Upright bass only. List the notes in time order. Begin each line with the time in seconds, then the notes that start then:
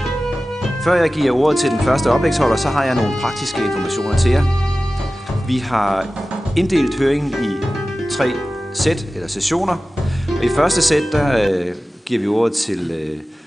Already playing: F1
0.62 G1
1.79 G1
2.96 G1
4.13 F1
5.29 G1
6.46 G1
7.63 G1
8.80 G1
9.97 F1
11.14 G1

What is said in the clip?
Før jeg giver ordet til den første oplægsholder, så har jeg nogle praktiske informationer til jer. Vi har inddelt høringen i tre sæt eller sessioner. Og i første sæt, der øh, giver vi ordet til øh,